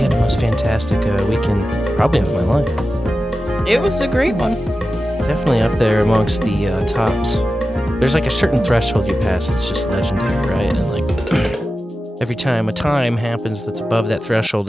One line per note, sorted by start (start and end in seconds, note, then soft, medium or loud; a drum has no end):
0.00 3.02 G#3 medium
0.00 0.62 A#3 medium
0.00 0.91 A#3 loud
0.00 3.02 D4 medium
0.00 0.92 F4 medium
0.00 0.93 G#4 medium
0.00 3.08 C5 medium
0.00 0.14 D5 loud
0.00 0.94 D5 loud
0.11 0.37 A#1 loud
0.11 0.40 F5 loud
0.11 cross-stick medium
0.11 open hi-hat medium
0.11 shaker loud
0.26 shaker soft
0.38 0.92 D5 loud
0.38 kick medium
0.38 shaker medium
0.52 0.64 C2 loud
0.52 cross-stick loud
0.52 shaker medium
0.64 0.90 D2 medium
0.64 7.03 C4 medium
0.64 open hi-hat medium
0.64 high conga medium
0.64 low conga medium
0.64 shaker loud
0.80 shaker medium
0.91 1.31 A#1 loud
0.91 1.24 A#3 medium
0.91 1.24 F4 medium
0.91 1.25 G#4 medium
0.91 1.21 C5 loud
0.91 1.25 D5 medium
0.91 kick loud
0.91 shaker medium
1.06 high conga medium
1.06 shaker medium
1.18 1.48 A#4 medium
1.18 cross-stick medium
1.18 open hi-hat medium
1.18 high conga medium
1.18 shaker medium
1.32 1.70 C2 loud
1.32 1.53 A#3 medium
1.32 1.54 F4 medium
1.32 1.55 G#4 medium
1.32 1.55 A#4 medium
1.32 shaker soft
1.45 2.79 G#4 loud
1.45 kick loud
1.45 shaker medium
1.59 2.45 A#3 medium
1.59 2.45 F4 medium
1.59 2.46 G#4 medium
1.59 1.67 C#5 medium
1.59 high conga medium
1.59 shaker medium
1.69 1.97 A#1 loud
1.69 2.49 D5 medium
1.69 open hi-hat soft
1.69 low conga medium
1.69 shaker medium
1.87 cross-stick loud
1.87 shaker medium
1.98 2.13 C2 loud
1.98 kick loud
1.98 low conga medium
1.98 shaker medium
2.13 2.25 A#1 medium
2.13 kick loud
2.13 cross-stick loud
2.13 mid tom loud
2.13 high conga medium
2.13 shaker medium
2.25 open hi-hat medium
2.25 shaker loud
2.40 2.52 D2 loud
2.40 shaker medium
2.52 kick loud
2.52 shaker medium
2.67 2.78 D2 medium
2.67 cross-stick loud
2.67 shaker medium
2.79 2.93 A#1 medium
2.79 open hi-hat medium
2.79 high conga medium
2.79 low conga medium
2.79 shaker loud
2.94 3.05 A#1 loud
2.94 shaker medium
3.05 3.45 F1 loud
3.05 3.38 F3 medium
3.05 7.03 F3 medium
3.05 7.03 D#4 medium
3.05 3.38 F4 medium
3.05 7.03 G#4 medium
3.05 3.39 G#4 medium
3.05 3.89 C5 loud
3.05 3.40 D#5 medium
3.05 7.03 G5 medium
3.05 kick loud
3.05 shaker medium
3.20 high conga medium
3.20 shaker medium
3.32 cross-stick medium
3.32 open hi-hat medium
3.32 high conga medium
3.32 shaker medium
3.46 3.84 G#1 medium
3.46 3.68 F3 medium
3.46 3.68 F4 medium
3.46 3.69 G#4 medium
3.46 3.69 D#5 medium
3.46 shaker soft
3.59 kick loud
3.59 shaker medium
3.73 4.59 F3 medium
3.73 4.59 F4 medium
3.73 4.60 G#4 medium
3.73 4.60 D#5 medium
3.73 high conga medium
3.73 shaker medium
3.86 4.37 F1 loud
3.86 4.40 D#5 loud
3.86 open hi-hat soft
3.86 low conga medium
3.86 shaker medium
4.01 cross-stick loud
4.01 shaker medium
4.13 kick loud
4.13 low conga medium
4.13 shaker medium
4.27 mid tom loud
4.27 high conga medium
4.27 shaker medium
4.39 4.65 F1 medium
4.39 4.53 F5 loud
4.39 cross-stick medium
4.39 open hi-hat medium
4.39 shaker loud
4.55 shaker medium
4.66 5.23 D#5 loud
4.66 kick medium
4.66 shaker medium
4.81 4.95 G#1 loud
4.81 cross-stick loud
4.81 shaker medium
4.93 5.19 A#1 medium
4.93 open hi-hat medium
4.93 high conga medium
4.93 low conga medium
4.93 shaker medium
5.08 shaker medium
5.19 5.60 F1 loud
5.19 5.52 F3 medium
5.19 5.53 F4 medium
5.19 5.53 G#4 medium
5.19 5.50 C5 loud
5.19 5.54 C5 medium
5.19 kick loud
5.19 shaker medium
5.35 high conga medium
5.35 shaker medium
5.47 5.76 A#4 loud
5.47 cross-stick medium
5.47 open hi-hat medium
5.47 high conga medium
5.47 shaker loud
5.61 5.99 G#1 loud
5.61 5.82 F3 medium
5.61 5.82 F4 medium
5.61 5.83 G#4 medium
5.61 5.84 D#5 medium
5.61 shaker soft
5.73 7.08 G#4 loud
5.73 kick loud
5.73 shaker medium
5.87 6.73 F3 medium
5.87 6.74 F4 medium
5.87 5.95 G4 medium
5.87 6.75 D#5 medium
5.87 high conga medium
5.87 shaker medium
5.96 6.77 G#4 medium
6.00 6.52 F1 loud
6.00 open hi-hat soft
6.00 low conga medium
6.00 shaker medium
6.15 cross-stick loud
6.15 shaker medium
6.27 kick loud
6.27 low conga medium
6.27 shaker medium
6.42 cross-stick loud
6.42 mid tom loud
6.42 high conga medium
6.42 shaker medium
6.54 6.83 G#1 medium
6.54 open hi-hat medium
6.54 shaker loud
6.69 shaker medium
6.81 7.07 F1 loud
6.81 7.31 G#5 medium
6.81 kick loud
6.81 shaker medium
6.95 cross-stick medium
6.95 shaker medium
7.07 7.22 A#1 loud
7.07 11.59 G#3 medium
7.07 7.61 A#3 loud
7.07 11.59 A#3 medium
7.07 11.59 D4 medium
7.07 7.61 F4 medium
7.07 7.62 G#4 medium
7.07 7.62 D5 loud
7.07 cross-stick medium
7.07 open hi-hat medium
7.07 high conga medium
7.07 low conga medium
7.07 shaker medium
7.22 7.34 A#1 loud
7.22 shaker medium
7.34 7.74 A#1 loud
7.34 7.85 C5 loud
7.34 kick loud
7.34 shaker medium
7.49 high conga medium
7.49 shaker medium
7.61 cross-stick medium
7.61 open hi-hat medium
7.61 high conga medium
7.61 shaker medium
7.75 8.13 C2 medium
7.75 7.96 A#3 medium
7.75 7.97 F4 medium
7.75 7.97 G#4 medium
7.75 7.98 A#4 medium
7.75 shaker soft
7.88 kick loud
7.88 shaker medium
8.02 8.87 A#3 medium
8.02 8.88 F4 medium
8.02 8.88 G#4 medium
8.02 8.89 D5 medium
8.02 high conga medium
8.02 shaker medium
8.15 8.66 A#1 loud
8.15 8.71 D5 loud
8.15 open hi-hat soft
8.15 low conga medium
8.15 shaker medium
8.29 cross-stick loud
8.29 shaker medium
8.41 kick loud
8.41 low conga medium
8.41 shaker medium
8.56 mid tom loud
8.56 high conga medium
8.56 shaker medium
8.68 8.94 A#1 medium
8.68 8.98 F5 loud
8.68 cross-stick medium
8.68 open hi-hat medium
8.68 shaker loud
8.83 shaker medium
8.95 9.40 C5 loud
8.95 kick medium
8.95 shaker medium
9.10 9.21 C2 loud
9.10 cross-stick loud
9.10 shaker medium
9.22 9.48 D2 medium
9.22 open hi-hat medium
9.22 high conga medium
9.22 low conga medium
9.22 shaker loud
9.37 11.10 D5 loud
9.37 shaker medium
9.48 9.92 A#1 loud
9.48 9.81 A#3 medium
9.48 9.81 F4 medium
9.48 9.82 G#4 medium
9.48 9.82 D5 medium
9.48 kick loud
9.48 shaker medium
9.63 high conga medium
9.63 shaker medium
9.75 cross-stick medium
9.75 open hi-hat medium
9.75 high conga medium
9.75 shaker loud
9.89 10.27 C2 medium
9.89 10.11 A#3 medium
9.89 10.11 F4 medium
9.89 10.12 G#4 medium
9.89 10.12 C5 medium
9.89 shaker soft
10.02 kick loud
10.02 shaker medium
10.16 11.02 A#3 medium
10.16 11.02 F4 medium
10.16 11.03 G#4 medium
10.16 10.24 A#4 medium
10.16 high conga medium
10.16 shaker medium
10.26 10.55 A#1 loud
10.26 11.06 C5 loud
10.26 open hi-hat soft
10.26 low conga medium
10.26 shaker medium
10.43 cross-stick loud
10.43 shaker medium
10.56 10.70 C2 loud
10.56 kick loud
10.56 low conga medium
10.56 shaker medium
10.70 10.82 A#1 medium
10.70 kick loud
10.70 cross-stick loud
10.70 mid tom loud
10.70 high conga medium
10.70 shaker medium
10.82 open hi-hat medium
10.82 shaker loud
10.97 11.09 D2 medium
10.97 shaker medium
11.09 11.23 D2 medium
11.09 kick loud
11.09 snare medium
11.09 shaker medium
11.18 snare medium
11.24 snare medium
11.24 shaker medium
11.36 11.50 A#1 medium
11.36 snare medium
11.36 open hi-hat medium
11.36 high conga medium
11.36 low conga medium
11.36 shaker medium
11.45 snare loud
11.51 snare loud
11.51 shaker medium
11.60 13.72 F3 medium
11.60 14.47 F3 medium
11.60 14.47 C4 medium
11.60 14.47 D#4 medium
11.60 13.73 F4 medium
11.60 14.47 G#4 medium
11.60 14.47 G5 medium
11.60 shaker medium
11.65 13.74 G#4 medium
11.65 13.75 D#5 medium
11.77 shaker medium
11.89 shaker medium
12.04 shaker soft
12.17 shaker medium
12.31 shaker soft
12.44 shaker medium
12.58 shaker medium
12.70 shaker medium
12.85 shaker medium
12.96 shaker loud
13.12 shaker soft
13.23 shaker medium
13.38 shaker medium
13.50 shaker medium
13.65 shaker medium
13.74 14.47 F3 medium
13.74 14.47 F4 medium
13.74 shaker medium
13.79 13.85 G4 medium
13.79 14.47 D#5 medium
13.85 14.47 G#4 medium
13.92 shaker medium
14.04 shaker medium
14.19 shaker soft
14.31 shaker medium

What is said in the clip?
had the most fantastic uh, weekend probably of my life. It was a great one. Definitely up there amongst the uh, tops. There's like a certain threshold you pass that's just legendary, right? And like every time a time happens that's above that threshold,